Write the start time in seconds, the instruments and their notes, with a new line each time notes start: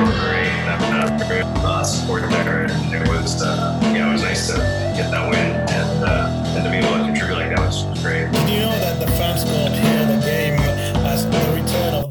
0.05 picked electric bass E1, kick, crash
0.43 picked electric bass E1, lead electric guitar A4, open hi-hat
0.62 lead electric guitar B4
0.79 picked electric bass D2, lead electric guitar D5, snare, open hi-hat
1.00 lead electric guitar E5
1.18 picked electric bass E1, lead electric guitar E5, open hi-hat
1.55 picked electric bass G1, kick, open hi-hat
1.93 picked electric bass E1, open hi-hat
2.30 picked electric bass E1, snare, open hi-hat
2.67 picked electric bass E1, open hi-hat
3.05 picked electric bass E1, kick, open hi-hat
3.42 picked electric bass E1, open hi-hat
3.80 picked electric bass D2, snare, open hi-hat
4.18 picked electric bass E1, lead electric guitar A4, open hi-hat
4.39 lead electric guitar B4
4.56 picked electric bass G1, lead electric guitar D5, kick, open hi-hat
4.79 lead electric guitar E5
4.93 picked electric bass E1, open hi-hat
5.29 picked electric bass E1, lead electric guitar D5, snare, open hi-hat
5.54 lead electric guitar D5
5.68 picked electric bass E1, open hi-hat
5.90 lead electric guitar B4
6.07 picked electric bass E1, lead electric guitar E5, kick, open hi-hat
6.44 picked electric bass E1, open hi-hat
6.80 picked electric bass D2, snare, open hi-hat
7.19 picked electric bass E1, open hi-hat
7.57 picked electric bass G1, kick, open hi-hat
7.94 picked electric bass E1, open hi-hat
8.30 picked electric bass E1, snare, open hi-hat
8.68 picked electric bass E1, lead electric guitar B4, open hi-hat
8.72 lead electric guitar E5
9.07 picked electric bass E1, lead electric guitar B4 E5, kick, open hi-hat
9.43 picked electric bass E1, lead electric guitar B4, open hi-hat
9.49 lead electric guitar E5
9.80 picked electric bass D2, snare, open hi-hat
9.84 lead electric guitar A4 D5
10.16 picked electric bass E1
10.21 lead electric guitar A4 D5, open hi-hat
10.58 picked electric bass G1, lead electric guitar A4 D5, kick, open hi-hat
10.94 picked electric bass A1, lead electric guitar B4, kick, open hi-hat
11.29 picked electric bass E1, snare, open hi-hat
11.70 snare, open hi-hat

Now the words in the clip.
were great, uh, real uh, support there, and it was uh, yeah, it was nice to get that win, and uh, and to be able to contribute like that was great. Did you know that the fans called here the game as the return of